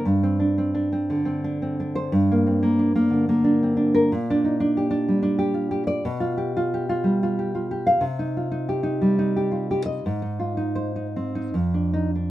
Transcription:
\new Staff \with { instrumentName = "Nylon-string guitar" } { \time 3/4 \key g \minor \tempo 4 = 89 << { r2 r8. c''16 | r2 r8. bes'16 | r2 r8. d''16 | \key c \minor r2 r8. f''16 |
r2 r8. ees''16 | r4 c''8 r4 ees'16 r16 | } \\ { g,16 c'16 d'16 c'16 d'16 c'16 d16 c'16 d'16 c'16 d'8 | g,16 bes16 c'16 bes16 d'16 bes16 d16 bes16 d'16 c'16 d'8 | bes,16 d'16 ees'16 d'16 g'16 d'16 g16 d'16 g'16 f'16 g'8 | b,16 f'16 g'16 f'16 g'16 f'16 g16 f'16 g'16 f'16 g'8 |
c16 ees'16 f'16 ees'16 g'16 ees'16 g16 ees'16 g'16 f'16 g'8 | aes,16 ees'16 f'16 ees'8 ees'16 c'16 ees'16 f,16 d'8 d'16 | } >> }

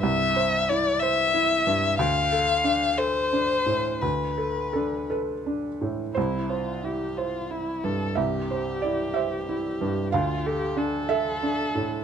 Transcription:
<<
  \new Staff \with { instrumentName = "Violin" } { \time 6/8 \key c \major \tempo 4. = 61 e''4 d''8 e''4. | f''4. c''4. | b'4. r4. | e'8 f'8 g'8 f'8 e'8 a'8 |
g'2. | f'8 g'8 a'2 | }
  \new Staff \with { instrumentName = "Felt piano" } { \time 6/8 \key c \major << { r2. | r2. | r4 a'8 b'4. | c''2. |
e''4 d''8 e''4. | f''4. e''4. | } \\ { <c, g,>8 c''8 e'8 c''8 e'8 g,8 | d,8 a'8 d'8 a'8 d'8 a,8 | d,8 a'8 d'8 a'8 d'8 a,8 | c,8 c''8 e'8 c''8 e'8 g,8 |
c,8 c''8 e'8 c''8 e'8 g,8 | d,8 a'8 d'8 a'8 d'8 a,8 | } >> }
>>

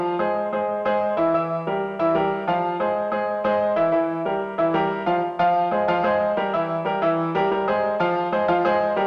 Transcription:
\new Staff \with { instrumentName = "Grand piano" } { \time 4/4 \key f \minor \tempo 4 = 185 <f f' f''>8 <aes aes' c''>4 <aes aes' c''>4 <aes aes' c''>4 <e e' e''>8 | <e e' e''>4 <g g' bes'>4 <e e' e''>8 <g g' bes'>4 <f f' f''>8~ | <f f' f''>8 <aes aes' c''>4 <aes aes' c''>4 <aes aes' c''>4 <e e' e''>8 | <e e' e''>4 <g g' bes'>4 <e e' e''>8 <g g' bes'>4 <f f' f''>8 |
r8 <f f' f''>4 <aes aes' c''>8 <f f' f''>8 <aes aes' c''>4 <g g' bes'>8 | <e e' e''>4 <g g' bes'>8 <e e' e''>4 <g g' bes'>8 <g g' bes'>8 <aes aes' c''>8~ | <aes aes' c''>8 <f f' f''>4 <aes aes' c''>8 <f f' f''>8 <aes aes' c''>4 <g g' bes'>8 | }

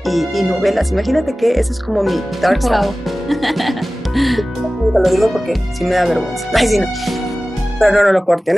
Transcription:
<<
  \new Staff \with { instrumentName = "Violin section" } { \time 4/4 \key des \mixolydian \tempo 4 = 60 f''4 r2. | r4 dis''8 f''8 fis''4. aes''8 | }
  \new Staff \with { instrumentName = "Grand piano" } { \time 4/4 \key des \mixolydian <des' f' aes' ces''>8 <des' f' aes' ces''>8 <des' fes' f' aes' ces''>4 <des' f' aes' ces''>4 <des' f' aes' bes'>4 | <b dis' fis' b'>8 <b dis' fis' b'>8 <b dis' fis' b'>4 <b dis' fis' aes'>4 <b dis' fis' bes'>4 | }
  \new Staff \with { instrumentName = "Grand piano" } { \clef bass \time 4/4 \key des \mixolydian des4. r2 r8 | b,4. r2 r8 | }
  \new Staff \with { instrumentName = "Steel-string acoustic guitar" } { \time 4/4 \key des \mixolydian <des aes ces' f' ces''>8 <ces' f' ces''>8 <aes ces' f' ces''>4 <des aes ces' f' ces''>8 <ces' f' ces''>4 <ces' f' ces''>8 | <b, dis fis b dis' b'>8 <fis b dis' b'>8 <fis b dis' b'>4 <b, dis fis b dis' b'>8 <fis b dis' b'>4. | }
  \new Staff \with { instrumentName = "FM bass" } { \clef bass \time 4/4 \key des \mixolydian des,8. des,8 r16 ces,4 aes,,4 r8 | b,,8. b,,8 r16 aes,,4 fis,,4 f,,8 | }
  \new DrumStaff \with { instrumentName = "Drums" } \drummode { \time 4/4 r4 r4 sn16 sn8 sn16 sn8 sn16 sn16 | <hh bd>8 hh8 <hh sn>8 <hh bd>8 hh8 <hh bd>8 <hh sn>8 hh8 | }
>>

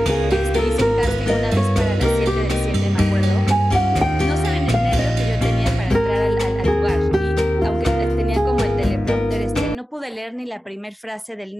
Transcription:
<<
  \new Staff \with { instrumentName = "Nylon-string guitar" } { \time 4/4 \key aes \major \tempo 4 = 123 aes'8 g'8 a'8 bes'8 ces''8 ees''8 des''8 ces''8 | bes'8 g'8 r2 aes''8 ges''8 | g''4. f''8 ees''4. r8 | bes'4. aes'4 g'4 f'8 |
f'4 aes'4 r2 | }
  \new Staff \with { instrumentName = "Tine electric piano" } { \time 4/4 \key aes \major <ees' bes' f''>2.~ <ees' bes' f''>8 <ees' bes' ces'' ees''>8 | <ees' bes' c'' g''>2~ <ees' bes' c'' g''>8 <ees' bes' c'' g''>4. | <ees' g' des'' f''>1 | <c' bes' g''>1 |
<ees' bes' f''>2.~ <ees' bes' f''>8 <ees' bes' ces'' ees''>8 | }
  \new Staff \with { instrumentName = "Nylon-string guitar" } { \time 4/4 \key aes \major << { <ces' f' bes'>4 <ces' f' bes'>4. <ces' f' bes'>4. | <bes ees' g'>4 <bes ees' g'>4 <bes ees' g'>4. <des' f' g'>8~ | <des' f' g'>8 <des' f' g'>4. <des' f' g'>8 r8 <des' f' g'>8 r8 | <c' g' bes'>4 r8 <c' bes'>4. <c' g' bes'>4 |
<ces' f' bes'>4 r8 <ces' f' bes'>4 <ces' f' bes'>4 <fes d'>8 | } \\ { des2 r2 | c2 g,2 | ees2 bes,2 | aes2 ees2 |
des2 aes,2 | } >> }
  \new Staff \with { instrumentName = "Fingered electric bass" } { \clef bass \time 4/4 \key aes \major des,4. aes,,8 aes,,4 g,4 | c,4. g,8 g,4 g,4 | ees,4. bes,,8 bes,,4 bes,,4 | aes,,4. ees,8 ees,8 ees,4. |
des,4. aes,,8 aes,,8 aes,,4. | }
  \new DrumStaff \with { instrumentName = "Drums" } \drummode { \time 4/4 <bd cymr ss>8 cymr8 cymr8 <cymr ss>8 <bd cymr>8 cymr8 cymr8 <bd cymr ss>8 | <bd cymr>8 cymr8 <cymr ss>8 cymr8 <bd cymr>8 cymr8 <cymr ss>8 <bd cymr>8 | <bd cymr ss>8 cymr8 cymr8 <cymr ss>8 <bd cymr>8 cymr8 cymr8 <bd cymr ss>8 | <hh bd>8 hh8 <hh ss>8 <hh bd>8 <hh bd>8 hh8 <hh ss>8 <hh bd>8 |
<hh bd ss>8 hh8 hh8 <hh bd ss>8 <hh bd>8 hh8 hh8 <hh bd ss>8 | }
>>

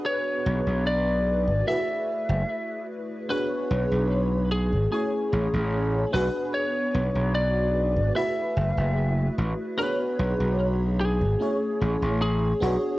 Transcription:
<<
  \new Staff \with { instrumentName = "Lead electric guitar" } { \time 4/4 \key b \dorian \tempo 4 = 74 cis''4 d''4 e''4. r8 | b'4. gis'8 gis'4. b'8 | cis''4 d''4 e''4. r8 | b'4 r8 gis'4. gis'4 | }
  \new Staff \with { instrumentName = "FM electric piano" } { \time 4/4 \key b \dorian <b d' fis' gis' b'>2 <a e' fis' gis' b'>2 | <b d' fis' gis' cis''>2 <a cis' e' gis' cis''>4. <b d' fis' gis' b'>8~ | <b d' fis' gis' b'>2 <a e' fis' gis' b'>2 | <b d' fis' gis' cis''>2 <a cis' e' gis' cis''>4. <b d' fis' gis' cis''>8 | }
  \new Staff \with { instrumentName = "Slap bass" } { \clef bass \time 4/4 \key b \dorian r8 b,,16 b,,4 gis,,16 r8. fis,,16 r4 | r8 b,,16 b,,4 gis,,16 r8 a,,16 a,,8. b,,16 r16 | r8 b,,16 b,,4 gis,,16 r8 fis,,16 fis,,8. a,,16 r16 | r8 b,,16 b,,4 gis,,16 r8 a,,16 a,,8. b,,16 r16 | }
>>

